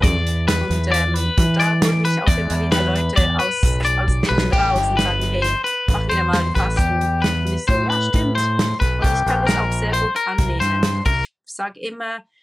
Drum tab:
CC |------------------------------|------------------------------|x-----------------------------|------------------------------|
HH |x--x--x--x--x--x--x--x--x--x--|x--x--x--x--x--x--x--x--------|---x--x--x--x--x--x--x--x--x--|x--x--x--x--x--x--x--x--x--x--|
SD |------o--o--------o--o--o-----|------o-------------------o-o-|---o--o--o--o-----o-----o--o--|------o--------------o--o--o--|
BD |o-----------------o-----------|o-----------o-----o-----o-----|o-----------------o--------o--|o-----------o-----o--------o--|

CC |------------------------------|
HH |x--x--x--x--x--x--x--x--x--x--|
SD |------o-----------o--o--o-----|
BD |o-----------------o--------o--|